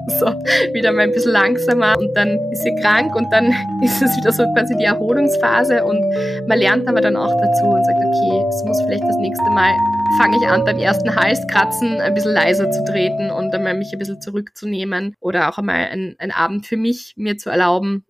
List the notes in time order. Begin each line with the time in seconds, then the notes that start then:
Already playing: C3
0.09 C4 D5
0.45 D4 C5
0.81 E4 B4
0.88 B4
0.96 B4
1.02 B4
1.08 B4
1.16 D4 B4
1.25 B4
1.33 B4
1.40 B4
1.48 B4
1.52 E3 B4
1.62 B4
1.70 B4
1.78 B4
1.87 C3 C5
2.23 A3 D5
2.60 A3 D#4 D#5
2.97 G#2 G#5
3.03 G#5
3.09 G#5
3.17 G#5
3.24 G#5
3.31 G3 G#5
3.39 G#5
3.45 G#5
3.52 G#5
3.58 G#5
3.65 G#5
3.69 G3 D#4 G#5
3.79 G#5
3.86 G#5
3.93 G#5
4.03 D#3 G5
4.39 D#4 F5
4.73 F4 D#5
5.09 G4 D5
5.17 D5
5.25 D5
5.33 D5
5.41 D5
5.45 F4 D5
5.56 D5
5.63 D5
5.72 D5
5.79 G3 D5
5.87 D5
5.95 D5
6.03 D5
6.16 C3 A4
6.51 C4 B4
6.89 C4 E4 C5
7.25 A#2 F5
7.31 F5
7.39 F5
7.45 F5
7.52 F5
7.59 C4 F5
7.64 F5
7.71 F5
7.78 F5
7.84 F5
7.91 F5
7.96 C4 G4 F5
8.05 F5
8.12 F5
8.19 F5
8.30 G#2 D5
8.67 C4 D#5
9.01 C4 F4 F5
9.39 F#2 A#5
9.45 A#5
9.52 A#5
9.58 A#5
9.65 A#5
9.72 G#3 A#5
9.79 A#5
9.86 A#5
9.93 A#5
9.99 A#5
10.06 G#3 D#4 A#5
10.13 A#5
10.20 A#5
10.26 A#5
10.33 A#5
10.45 B2 C#5
10.81 F#3 D5
11.17 C#4 E5
11.54 A4 A5
11.91 C#4 D5
11.99 D5
12.07 D5
12.14 D5
12.21 D5
12.28 A3 D5
12.37 D5
12.44 D5
12.52 D5
12.59 D3 A3 F#4 D5
12.64 E5
12.71 E5
12.77 E5
12.85 E5
12.91 E5
12.98 E5
13.05 E5
13.11 E5
13.18 E5
13.25 E5
13.30 E5
13.36 E5
13.42 E5
13.49 E5
13.56 E5
13.64 E5